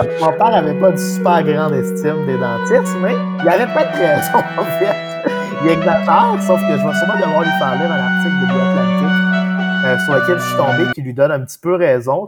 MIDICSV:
0, 0, Header, 1, 4, 480
1, 0, Start_track
1, 0, Tempo, 546448
1, 338, Time_signature, 6, 3, 24, 8
1, 2260, Tempo, 537634
1, 9720, End_track
2, 0, Start_track
2, 0, Title_t, "Recorder"
2, 0, Program_c, 0, 74
2, 0, Note_on_c, 0, 71, 84
2, 322, Note_off_c, 0, 71, 0
2, 350, Note_on_c, 0, 71, 85
2, 1058, Note_on_c, 0, 70, 64
2, 1071, Note_off_c, 0, 71, 0
2, 1117, Note_on_c, 0, 67, 53
2, 1130, Note_off_c, 0, 70, 0
2, 1185, Note_on_c, 0, 70, 68
2, 1198, Note_off_c, 0, 67, 0
2, 1785, Note_off_c, 0, 70, 0
2, 1790, Note_on_c, 0, 70, 75
2, 1843, Note_off_c, 0, 70, 0
2, 2038, Note_on_c, 0, 71, 86
2, 2502, Note_on_c, 0, 73, 77
2, 2516, Note_off_c, 0, 71, 0
2, 2743, Note_off_c, 0, 73, 0
2, 2752, Note_on_c, 0, 74, 83
2, 2806, Note_off_c, 0, 74, 0
2, 2994, Note_on_c, 0, 78, 87
2, 3222, Note_off_c, 0, 78, 0
2, 3227, Note_on_c, 0, 76, 82
2, 3467, Note_on_c, 0, 79, 85
2, 3480, Note_off_c, 0, 76, 0
2, 3696, Note_off_c, 0, 79, 0
2, 3701, Note_on_c, 0, 78, 76
2, 3927, Note_off_c, 0, 78, 0
2, 3933, Note_on_c, 0, 76, 83
2, 4647, Note_on_c, 0, 71, 87
2, 4661, Note_off_c, 0, 76, 0
2, 4897, Note_off_c, 0, 71, 0
2, 4910, Note_on_c, 0, 73, 82
2, 5139, Note_off_c, 0, 73, 0
2, 5144, Note_on_c, 0, 76, 78
2, 5381, Note_off_c, 0, 76, 0
2, 5386, Note_on_c, 0, 74, 81
2, 5614, Note_off_c, 0, 74, 0
2, 5620, Note_on_c, 0, 76, 96
2, 6092, Note_off_c, 0, 76, 0
2, 6096, Note_on_c, 0, 78, 89
2, 6151, Note_off_c, 0, 78, 0
2, 6335, Note_on_c, 0, 82, 95
2, 6578, Note_on_c, 0, 79, 84
2, 6591, Note_off_c, 0, 82, 0
2, 6808, Note_off_c, 0, 79, 0
2, 6813, Note_on_c, 0, 78, 94
2, 7522, Note_off_c, 0, 78, 0
2, 7554, Note_on_c, 0, 73, 98
2, 7774, Note_off_c, 0, 73, 0
2, 7779, Note_on_c, 0, 74, 86
2, 7833, Note_off_c, 0, 74, 0
2, 8020, Note_on_c, 0, 78, 84
2, 8255, Note_off_c, 0, 78, 0
2, 8267, Note_on_c, 0, 76, 83
2, 8498, Note_off_c, 0, 76, 0
2, 8503, Note_on_c, 0, 79, 89
2, 8545, Note_on_c, 0, 78, 97
2, 8554, Note_off_c, 0, 79, 0
2, 8806, Note_off_c, 0, 78, 0
2, 8992, Note_on_c, 0, 74, 93
2, 9209, Note_off_c, 0, 74, 0
2, 9231, Note_on_c, 0, 76, 83
2, 9275, Note_on_c, 0, 74, 90
2, 9284, Note_off_c, 0, 76, 0
2, 9469, Note_on_c, 0, 78, 90
2, 9482, Note_off_c, 0, 74, 0
2, 9720, Note_off_c, 0, 78, 0
2, 9720, End_track
3, 0, Start_track
3, 0, Title_t, "Viola"
3, 0, Program_c, 1, 41
3, 0, Note_on_c, 1, 68, 59
3, 351, Note_on_c, 1, 66, 61
3, 364, Note_off_c, 1, 68, 0
3, 1067, Note_off_c, 1, 66, 0
3, 1071, Note_on_c, 1, 66, 52
3, 1602, Note_off_c, 1, 66, 0
3, 1782, Note_on_c, 1, 70, 91
3, 2005, Note_off_c, 1, 70, 0
3, 2025, Note_on_c, 1, 71, 105
3, 2493, Note_off_c, 1, 71, 0
3, 2508, Note_on_c, 1, 73, 84
3, 2741, Note_off_c, 1, 73, 0
3, 2746, Note_on_c, 1, 74, 93
3, 2818, Note_off_c, 1, 74, 0
3, 2985, Note_on_c, 1, 78, 95
3, 3057, Note_off_c, 1, 78, 0
3, 3229, Note_on_c, 1, 76, 96
3, 3455, Note_off_c, 1, 76, 0
3, 3460, Note_on_c, 1, 79, 103
3, 3700, Note_on_c, 1, 78, 94
3, 3714, Note_off_c, 1, 79, 0
3, 3938, Note_off_c, 1, 78, 0
3, 3943, Note_on_c, 1, 76, 103
3, 4650, Note_off_c, 1, 76, 0
3, 4659, Note_on_c, 1, 71, 98
3, 4898, Note_off_c, 1, 71, 0
3, 4901, Note_on_c, 1, 73, 109
3, 5154, Note_on_c, 1, 76, 105
3, 5168, Note_off_c, 1, 73, 0
3, 5391, Note_off_c, 1, 76, 0
3, 5396, Note_on_c, 1, 74, 93
3, 5627, Note_off_c, 1, 74, 0
3, 5638, Note_on_c, 1, 76, 108
3, 6101, Note_off_c, 1, 76, 0
3, 6124, Note_on_c, 1, 78, 108
3, 6349, Note_off_c, 1, 78, 0
3, 6357, Note_on_c, 1, 82, 112
3, 6585, Note_off_c, 1, 82, 0
3, 6597, Note_on_c, 1, 79, 109
3, 6825, Note_off_c, 1, 79, 0
3, 6830, Note_on_c, 1, 78, 108
3, 7552, Note_on_c, 1, 73, 111
3, 7565, Note_off_c, 1, 78, 0
3, 7797, Note_on_c, 1, 74, 106
3, 7810, Note_off_c, 1, 73, 0
3, 8028, Note_off_c, 1, 74, 0
3, 8044, Note_on_c, 1, 78, 116
3, 8267, Note_off_c, 1, 78, 0
3, 8290, Note_on_c, 1, 76, 101
3, 8362, Note_off_c, 1, 76, 0
3, 8520, Note_on_c, 1, 78, 113
3, 9002, Note_on_c, 1, 74, 108
3, 9015, Note_off_c, 1, 78, 0
3, 9230, Note_off_c, 1, 74, 0
3, 9239, Note_on_c, 1, 74, 106
3, 9464, Note_off_c, 1, 74, 0
3, 9482, Note_on_c, 1, 78, 111
3, 9706, Note_off_c, 1, 78, 0
3, 9720, End_track
4, 0, Start_track
4, 0, Title_t, "Cello"
4, 0, Program_c, 2, 42
4, 0, Note_on_c, 2, 52, 68
4, 311, Note_off_c, 2, 52, 0
4, 340, Note_on_c, 2, 54, 65
4, 1583, Note_off_c, 2, 54, 0
4, 1785, Note_on_c, 2, 54, 75
4, 3188, Note_off_c, 2, 54, 0
4, 3226, Note_on_c, 2, 52, 79
4, 4637, Note_off_c, 2, 52, 0
4, 4671, Note_on_c, 2, 55, 76
4, 6104, Note_on_c, 2, 54, 85
4, 6118, Note_off_c, 2, 55, 0
4, 8981, Note_on_c, 2, 47, 89
4, 8995, Note_off_c, 2, 54, 0
4, 9720, Note_off_c, 2, 47, 0
4, 9720, End_track
0, 0, End_of_file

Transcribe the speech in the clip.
Mon père avait pas de super grande estime des dentistes, mais il avait pas de raison, en fait. Il exagère, sauf que je vais sûrement devoir lui faire lire un article de The Atlantic euh, sur lequel je suis tombé qui lui donne un petit peu raison.